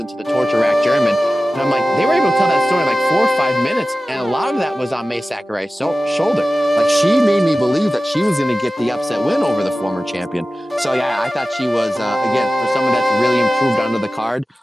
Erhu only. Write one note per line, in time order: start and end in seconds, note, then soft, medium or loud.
0.27 1.57 D5 loud
1.55 4.18 C5 loud
4.16 5.16 G4 medium
5.85 8.16 D5 loud
8.14 8.80 C5 medium
8.79 10.07 D5 medium
10.71 10.79 D5 medium
10.78 10.87 F5 medium
10.85 10.95 D5 medium
10.94 11.02 F5 medium
11.01 11.11 D5 medium
11.10 11.19 F5 medium
11.18 11.26 D5 medium
11.24 11.33 F5 medium
11.32 11.40 D5 medium
11.38 11.47 F5 medium
11.45 11.55 D5 medium
11.53 11.63 F5 medium
11.61 11.98 D5 loud
11.97 14.30 C5 loud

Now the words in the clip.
into the torture rack German. And I'm like, they were able to tell that story in like four or five minutes, and a lot of that was on Mai Sakurai's so- shoulder. Like she made me believe that she was going to get the upset win over the former champion. So yeah, I thought she was uh, again for someone that's really improved onto the card.